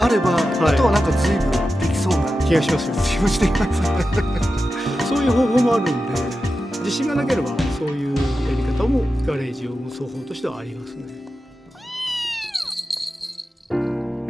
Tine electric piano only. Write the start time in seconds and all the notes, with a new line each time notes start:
Already playing: A3 C4 D4 G4
0.23 A3 C4 D4 F4
0.37 A3 C4 D4 F4
0.66 A3 C4 D4 F4
1.09 A3 C4 D4 F4
1.52 A3 C4 D4 F4
1.81 A3 C4 D4 F4
2.10 A3 C4 D4 G4
2.54 A3 C4 D4 F4
2.67 A3 C4 D4 F4
2.96 A#3 D4 F4 G4
3.40 A#3 D4 F4 G4
3.83 A#3 D4 F4 G4
4.11 A#3 D4 F4 G4
4.41 A#3 D4 F4 A#4
4.85 A#3 D4 F4 G4
4.98 A#3 D4 F4 G4
5.27 A#3 D4 F4 G4
5.71 A#3 D4 F4 G4
6.14 A#3 D4 F4 G4
6.42 A#3 D4 F4 G4
6.71 A#3 D4 F4 A#4
7.15 A#3 D4 F4 G4
7.29 A#3 D4 F4 G4
7.56 C4 D4 F4
7.61 G4
8.14 C4 D4 F4
8.19 G4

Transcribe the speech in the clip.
あれば、はい。あとはなんか随分できそうな気がしますよね。気もしていますね。そういう方法もあるんで自信がなければそういうやり方もガレージを生む双方としてはありますね。